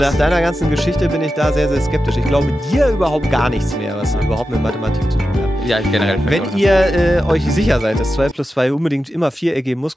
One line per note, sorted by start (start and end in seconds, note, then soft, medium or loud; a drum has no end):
0.00 0.13 G4 medium
0.00 8.31 A5 medium
0.11 0.26 D2 loud
0.11 0.58 C4 medium
0.11 0.58 D4 medium
0.11 0.59 F#4 medium
0.11 0.59 A4 medium
0.11 0.74 A4 loud
0.11 0.59 D5 loud
0.11 kick loud
0.11 shaker soft
0.31 claves medium
0.46 shaker medium
0.62 0.87 A1 medium
0.62 1.06 C4 loud
0.62 1.07 D4 medium
0.62 1.07 F#4 medium
0.62 1.07 A4 medium
0.62 1.08 D5 loud
0.62 shaker soft
0.78 1.40 D5 loud
0.78 cross-stick loud
0.78 shaker soft
0.96 1.07 A1 medium
1.09 1.23 C4 loud
1.09 1.23 D4 medium
1.09 1.24 F#4 medium
1.09 1.24 A4 medium
1.09 1.24 D5 loud
1.09 shaker medium
1.28 claves medium
1.28 shaker soft
1.42 1.72 C4 medium
1.42 1.72 D4 medium
1.42 1.72 F#4 medium
1.42 1.73 A4 medium
1.42 1.76 C5 loud
1.42 1.73 F#5 loud
1.42 kick loud
1.42 shaker soft
1.74 2.35 A1 medium
1.74 1.88 C4 medium
1.74 1.88 D4 medium
1.74 1.89 F#4 medium
1.74 1.89 A4 medium
1.74 2.41 A4 loud
1.74 1.89 D5 medium
1.74 kick medium
1.74 shaker medium
1.94 shaker soft
2.08 cross-stick medium
2.08 shaker soft
2.25 2.43 C4 medium
2.25 2.44 D4 medium
2.25 2.44 F#4 medium
2.25 2.44 A4 medium
2.25 2.45 D5 loud
2.25 claves medium
2.41 2.54 D2 medium
2.41 3.68 A4 medium
2.41 shaker medium
2.59 shaker soft
2.73 3.19 C4 medium
2.73 3.19 D4 medium
2.73 3.20 F#4 medium
2.73 3.20 A4 medium
2.73 3.20 D5 medium
2.73 kick loud
2.73 shaker soft
2.92 shaker soft
3.06 shaker medium
3.23 3.48 A1 medium
3.23 3.67 C4 medium
3.23 3.68 D4 medium
3.23 3.68 F#4 medium
3.23 3.68 A4 medium
3.23 3.69 D5 loud
3.23 claves medium
3.23 shaker soft
3.39 cross-stick loud
3.39 shaker soft
3.56 3.68 A1 medium
3.70 3.84 C4 medium
3.70 3.84 D4 medium
3.70 3.84 F#4 medium
3.70 3.85 A4 medium
3.70 3.85 D5 loud
3.70 shaker medium
3.90 shaker soft
4.02 4.32 C4 medium
4.02 4.33 D4 medium
4.02 4.33 F#4 medium
4.02 4.33 A4 medium
4.02 4.34 F#5 loud
4.02 kick loud
4.02 shaker soft
4.22 4.33 D2 medium
4.22 claves medium
4.37 shaker medium
4.53 4.66 D2 loud
4.53 4.82 C4 medium
4.53 4.82 D4 medium
4.53 4.83 F#4 medium
4.53 4.83 A4 medium
4.53 4.83 D5 loud
4.53 shaker soft
4.69 5.36 F#4 medium
4.69 cross-stick medium
4.69 shaker soft
4.86 4.98 A1 medium
4.86 4.98 C4 medium
4.86 4.98 D4 medium
4.86 4.98 F#4 medium
4.86 4.99 A4 medium
4.86 4.99 C5 medium
5.01 5.20 A1 medium
5.01 5.30 C4 medium
5.01 5.31 D4 medium
5.01 5.31 F#4 medium
5.01 5.31 A4 medium
5.01 5.32 C5 medium
5.01 kick loud
5.01 shaker medium
5.20 5.31 F#2 medium
5.20 claves medium
5.20 shaker soft
5.33 5.48 G1 loud
5.33 5.80 A#3 medium
5.33 5.80 D4 medium
5.33 5.81 F4 medium
5.33 5.81 G4 medium
5.33 6.01 G4 medium
5.33 5.81 D5 medium
5.33 kick loud
5.33 shaker soft
5.67 shaker medium
5.84 6.09 G2 medium
5.84 6.28 A#3 medium
5.84 6.28 D4 medium
5.84 6.29 F4 medium
5.84 6.29 G4 medium
5.84 6.29 D5 loud
5.84 claves medium
5.84 shaker soft
6.00 6.62 F4 medium
6.00 cross-stick medium
6.00 shaker soft
6.17 6.29 D2 medium
6.31 6.45 A#3 loud
6.31 6.45 D4 medium
6.31 6.45 F4 medium
6.31 6.46 G4 medium
6.31 6.46 D5 loud
6.31 shaker medium
6.50 shaker soft
6.63 6.93 A#3 medium
6.63 6.93 D4 medium
6.63 6.94 F4 medium
6.63 6.94 G4 medium
6.63 7.96 G4 loud
6.63 6.94 F5 loud
6.63 kick loud
6.63 shaker soft
6.83 claves medium
6.96 7.57 D2 medium
6.96 7.10 A#3 medium
6.96 7.10 D4 medium
6.96 7.10 F4 medium
6.96 7.11 G4 medium
6.96 7.11 D5 medium
6.96 kick medium
6.96 shaker medium
7.16 shaker soft
7.30 cross-stick medium
7.30 shaker soft
7.46 7.65 A#3 medium
7.46 7.65 D4 medium
7.46 7.66 F4 medium
7.46 7.66 G4 medium
7.46 7.66 D5 loud
7.63 7.76 G1 medium
7.63 shaker medium
7.81 claves medium
7.81 shaker soft
7.94 8.31 A#3 medium
7.94 8.31 D4 medium
7.94 8.31 F4 medium
7.94 8.31 G4 medium
7.94 8.31 A#4 loud
7.94 8.31 D5 medium
7.94 kick loud
7.94 shaker soft
8.28 shaker medium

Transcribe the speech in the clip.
Nach deiner ganzen Geschichte bin ich da sehr, sehr skeptisch. Ich glaube dir überhaupt gar nichts mehr, was Nein. überhaupt mit Mathematik zu tun hat. ja, generell. Wenn ihr äh, euch sicher seid, dass 2 plus 2 unbedingt immer 4 ergeben muss,